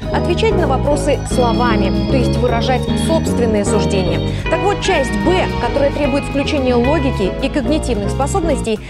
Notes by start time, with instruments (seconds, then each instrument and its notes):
Already playing: upright piano G#2, string section D#5 F#5 G#5 B5
0.05 tonewheel organ D#5
0.12 fingered electric bass D#2, upright piano G#3 D#4 F#4 B4
0.50 fingered electric bass B1, upright piano G#3 D#4 F#4 A#4
0.91 fingered electric bass G#1, upright piano G#3 D#4 F#4 C#5, tonewheel organ F#5
1.30 fingered electric bass A#1, upright piano A#2 G#3 C#4 E4 A#4, tonewheel organ G#3 C#4 E4 E5, string section E4 C#5 A#5
1.70 fingered electric bass B1, upright piano G#3 C#4 E4 A#4, tonewheel organ D#5
2.09 fingered electric bass C#2, upright piano G#3 C#4 E4 A#4, tonewheel organ G#3 C#4 E4 C#5
2.36 tonewheel organ A#4
2.48 fingered electric bass D2, upright piano G#3 C#4 E4 C#5
2.87 fingered electric bass D#2, upright piano D#3 G#3 C#4 D#4 A#4, tonewheel organ G#3 A#3 C#4 G#4, string section D#5 G#5
3.14 tonewheel organ F#4
3.26 fingered electric bass F#2, upright piano G#3 C#4 D#4 A#4
3.52 fingered electric bass G#2
3.66 fingered electric bass D#2, upright piano D#3 G3 C#4 D#4 A#4, tonewheel organ G3 A#3 C#4, string section D#5 G5
3.92 tonewheel organ C#5
4.05 fingered electric bass G1, upright piano G3 C#4 D#4 C#5, tonewheel organ A#4
4.45 fingered electric bass G#1, upright piano G#2 G#3 D#4 F#4 B4, tonewheel organ D#3 G#3 B3 F#4, string section D#4 F#4 B4 F#5 G#5, clean electric guitar B4
4.84 fingered electric bass A#1, upright piano G#3 D#4 F#4 B4, string section D#4 F#4 A#4, clean electric guitar A#4
5.24 fingered electric bass B1, upright piano B2 A3 D#4 G#4 C#5, tonewheel organ D#3 G#3 C#4 G#4, string section F#5 C#6
5.64 fingered electric bass G1, upright piano A3 D#4 G#4 B4
6.03 fingered electric bass G#1, upright piano G#2 B3 E4 G#4 C#5, tonewheel organ E3 B3 C#4 G#4, string section B3 C#4 G#4 E5 B5, clean electric guitar G#4
6.44 fingered electric bass E2, upright piano B3 E4 G#4 A#4
6.68 fingered electric bass D#2
6.83 fingered electric bass C#2, upright piano B3 E4 G#4 A#4, string section E4 B4, clean electric guitar B4
7.24 fingered electric bass A1, upright piano B3 E4 G#4 C#5
7.62 fingered electric bass A#1, upright piano A#2 A#3 F4 G#4 D5, tonewheel organ F3 A#3 D4 G#4, string section F5 A#5 D6
8.03 fingered electric bass C2, upright piano A#3 F4 G#4 C5
8.42 fingered electric bass A#1, upright piano A#3 F4 G#4 A#4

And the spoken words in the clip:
отвечать на вопросы словами, то есть выражать собственные суждения. Так вот, часть Б, которая требует включения логики и когнитивных способностей,